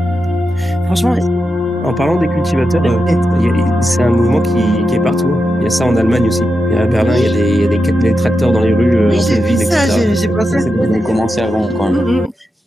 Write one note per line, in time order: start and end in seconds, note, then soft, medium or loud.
0.00 12.26 F2 medium
0.00 12.26 F3 medium
0.00 3.88 A#3 medium
0.00 4.45 D4 medium
0.00 12.26 F4 medium
0.00 12.26 C5 medium
0.00 1.00 F5 medium
0.97 10.77 G#3 medium
0.97 12.26 C5 medium
1.74 12.26 C4 medium
10.75 12.26 A#3 medium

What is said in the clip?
Franchement. En parlant des cultivateurs, euh, c'est un mouvement qui, est partout. Il y a ça en Allemagne aussi. Il y a à Berlin, il, y a des, tracteurs dans les rues en pleine ville. Ils ont commencé avant quand même. Mm, mm.